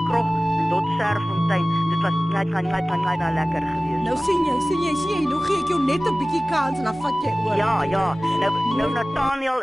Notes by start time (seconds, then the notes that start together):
Already playing: A2 E3 B3 C#4 E4 B5
0.08 A4 A5
0.33 C#4
0.58 E4
0.83 E3 B5
1.03 D6
1.07 A2 C#6
1.36 E3
1.60 C#4
1.86 E4
2.12 A4
2.36 C#4
2.64 E4 F#5
2.90 E3 B5
3.14 D2 E3 D4 F#4 A5
4.21 F#3 D4 E4 B5
4.73 C#6
5.25 D6
6.00 B5
6.23 A5
6.72 F#5
7.00 B5
7.24 A2 C#4 A4 A5
8.21 A3 C#4 E4 B5
8.71 C#6
9.19 B4 D6